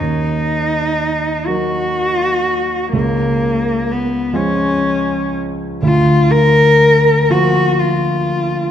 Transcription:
0.00 1.45 D#2 soft
0.00 1.48 D#4 soft
1.47 2.89 F#3 soft
1.47 2.89 A#3 soft
1.47 2.90 D#4 soft
1.47 2.93 F#4 medium
2.93 4.30 C#2 soft
2.93 3.93 A#3 medium
3.91 4.37 B3 soft
4.33 5.78 F3 soft
4.33 5.78 G#3 soft
4.33 5.32 C#4 medium
4.33 5.78 F4 soft
5.82 7.26 D2 soft
5.82 6.32 F4 medium
6.31 7.32 A#4 medium
7.30 8.71 F3 soft
7.30 8.71 A#3 soft
7.30 8.71 F4 soft
7.30 7.81 F#4 medium
7.79 8.71 F4 soft

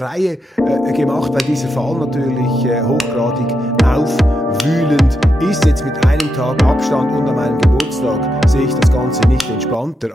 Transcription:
0.58 3.76 C3 medium
0.58 3.75 A#3 medium
0.58 3.76 A#3 medium
0.58 3.75 C4 medium
0.58 3.76 D4 medium
0.58 3.76 F4 medium
0.58 3.76 A4 medium
0.58 3.77 A4 medium
0.58 6.55 D5 medium
1.40 finger snap loud
3.00 finger snap loud
3.78 6.57 D#3 medium
3.78 6.55 A#3 medium
3.78 6.55 D4 medium
3.78 6.56 D#4 medium
3.78 6.56 F4 medium
3.78 6.57 G4 medium
3.78 kick loud
4.19 kick medium
4.60 finger snap loud
4.99 kick medium
5.23 kick medium
5.62 kick medium
6.03 kick medium
6.20 finger snap loud
6.58 9.74 D3 medium
6.58 9.74 A3 medium
6.58 9.74 C4 medium
6.58 9.74 D4 medium
6.58 9.74 F#4 medium
6.58 6.68 G#4 medium
6.58 kick loud
6.68 9.74 A4 medium
7.63 kick medium
7.80 finger snap loud
8.43 kick medium
8.82 kick medium
9.23 kick medium
9.40 finger snap loud

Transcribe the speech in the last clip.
Reihe äh, gemacht, weil dieser Fall natürlich äh, hochgradig aufwühlend ist. Jetzt mit einem Tag Abstand und an meinem Geburtstag sehe ich das Ganze nicht entspannter,